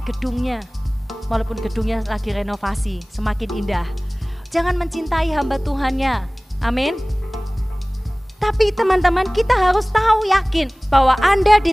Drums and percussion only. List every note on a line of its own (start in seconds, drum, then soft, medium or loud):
0.14 closed hi-hat medium
0.26 shaker soft
0.37 kick loud
0.37 shaker medium
0.62 closed hi-hat medium
0.74 shaker soft
0.85 kick loud
0.85 shaker medium
1.10 closed hi-hat medium
1.22 shaker soft
1.33 kick loud
1.33 shaker medium
1.58 closed hi-hat medium
1.70 shaker soft
1.81 kick loud
1.81 shaker medium
2.06 closed hi-hat medium
2.18 shaker soft
2.29 kick loud
2.29 shaker medium
2.53 closed hi-hat medium
2.66 shaker soft
2.77 kick loud
2.77 shaker medium
3.01 closed hi-hat medium
3.14 shaker soft
3.25 kick loud
3.25 shaker medium
3.49 closed hi-hat medium
3.62 shaker soft
3.73 kick loud
3.73 shaker soft
3.97 closed hi-hat medium
4.10 shaker soft
4.21 kick loud
4.21 shaker medium
4.46 closed hi-hat medium
4.58 shaker soft
4.69 kick loud
4.69 shaker medium
4.94 closed hi-hat medium
5.06 shaker soft
5.17 kick loud
5.17 shaker soft
5.42 closed hi-hat medium
5.54 shaker soft
5.65 kick loud
5.65 shaker soft
5.90 closed hi-hat medium
6.02 shaker soft
6.13 kick loud
6.13 shaker medium
6.37 closed hi-hat medium
6.50 shaker soft
6.61 kick loud
6.61 shaker soft
6.86 closed hi-hat medium
6.98 shaker soft
7.09 kick loud
7.09 shaker soft
7.34 closed hi-hat medium
7.46 shaker soft
7.57 kick loud
7.57 shaker soft
7.81 closed hi-hat medium
7.94 shaker soft
8.05 kick loud
8.05 shaker soft
8.30 closed hi-hat medium
8.42 shaker soft
8.53 kick loud
8.53 shaker soft
8.78 closed hi-hat medium
8.90 shaker soft
9.01 kick loud
9.01 shaker soft
9.26 closed hi-hat medium
9.38 shaker soft
9.49 kick loud
9.49 shaker soft
9.74 closed hi-hat medium
9.86 shaker soft
9.97 kick loud
9.97 shaker soft
10.21 closed hi-hat medium
10.34 shaker soft
10.45 kick loud
10.45 shaker soft
10.69 closed hi-hat medium
10.82 shaker soft
10.93 kick loud
10.93 shaker soft
11.17 closed hi-hat medium
11.30 shaker soft
11.41 kick loud
11.41 shaker soft
11.65 closed hi-hat medium